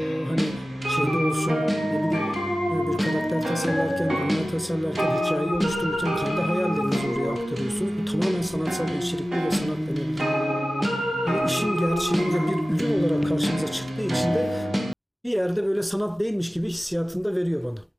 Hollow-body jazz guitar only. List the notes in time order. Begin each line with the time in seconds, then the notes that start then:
1.48 G3 A#3 D#4
2.13 F3 A#3 C#4
3.45 E3 A#3 C4
4.10 E3 A#3 C4
4.97 F3 G#3 D#4 G4
6.05 F3 G#3 D#4 G4
8.67 F#3 C4 F4
9.32 F#3 C4 F4
10.20 F3 C4 D#4
11.27 F3 C4 D#4
13.46 D3 G#3 C4 F4
14.11 F3 B3 D#4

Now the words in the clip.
hani şeyde olsun ne bileyim e, bir karakter tasarlarken, dünya tasarlarken, hikayeyi oluştururken kendi hayallerinizi oraya aktarıyorsunuz. Bu tamamen sanatsal bir içeriktir ve sanat denebilir. Ama işin gerçeğinde bir ürün olarak karşımıza çıktığı için de bir yerde böyle sanat değilmiş gibi hissiyatını da veriyor bana.